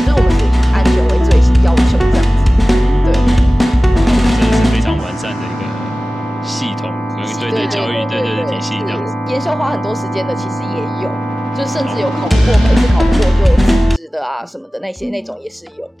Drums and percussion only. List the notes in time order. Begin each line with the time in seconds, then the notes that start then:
0.07 kick
0.17 kick, ride
0.29 snare
0.39 ride
0.52 snare
0.63 ride
0.85 snare, ride
1.09 ride
1.31 kick, ride
1.55 kick, ride
1.67 ride
1.77 snare, ride
1.90 kick
2.01 ride
2.13 snare
2.23 ride
2.46 kick, ride
2.59 snare
2.69 snare, ride
3.14 ride
3.27 snare
3.38 kick, ride
3.60 snare, ride
3.73 kick
3.84 kick, ride
3.96 snare
4.07 snare, ride
4.13 snare, ride
4.18 snare, ride
4.24 snare, ride
4.29 snare, ride
4.42 snare, ride
4.52 snare, ride
4.64 snare, ride
4.75 ride
12.30 kick, crash, ride
12.54 kick, ride
12.66 ride
12.77 snare, ride
12.89 kick
13.00 ride
13.12 snare
13.22 ride
13.45 kick, ride
13.58 snare
13.68 snare, ride
13.90 ride